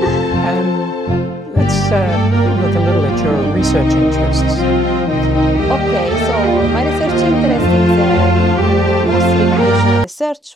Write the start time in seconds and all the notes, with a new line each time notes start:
Already playing: C4 F4 A4 C5 A5
0.07 F1 F2 F4
0.32 F1 F2 F4
1.07 F1 F2 F4
1.54 G1 G2 G3 A#3 G4 D5 G5
1.79 A#3 D5 G5
2.06 G1 A3 A#3 A4 D5 G5
2.31 A#3 A#4 D5 G5
2.44 F3 F4
2.55 G1 G3 A#3 G4 D5 G5
2.81 A#3 D5 G5
3.06 G1 F3 A#3 F4 D5 G5
3.30 D#3 A#3 D#4 D5 G5
3.44 D3 D4
3.56 C2 D#3 C4 D#4 D#5 G5
3.82 C4 D#5 G5
4.07 C2 C4 D#5 G5
4.31 C4 D#5 G5
4.56 C2 F3 C4 F4 D#5 G5
4.80 C4 D#5 G5
5.06 C2 D#3 C4 D#4 D#5 G5
5.33 C4 D#5 G5
5.57 D#2 G3 A#3 G4 D#5 G5
5.83 A#3 D#5 G5
6.07 D#2 A3 A#3 A4 D#5 G5
6.32 A#3 A#4 D#5 G5
6.46 F3 F4
6.58 D#2 G3 A#3 G4 D#5 G5
6.82 A#3 D#5 G5
7.07 D#2 F3 A#3 F4 D#5 G5
7.31 D#3 A#3 D#4 D#5 G5
7.47 D3 D4
7.56 F2 F3 A3 F4 C5 A5
7.81 A3 C5 A5
8.08 F2 A3 C5 A5
8.32 A3 C5 A5
8.57 F2 G3 A3 G4 C5 A5
8.83 A3 C5 A5
9.07 F2 F3 A3 F4 C5 A5
9.34 A3 C5 A5
9.59 G2 A#3 A#4 D5 G5
9.82 A#3 D5 G5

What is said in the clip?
Um, let's uh, look a little at your research interests. Okay, so my research interest is um, mostly in operational research,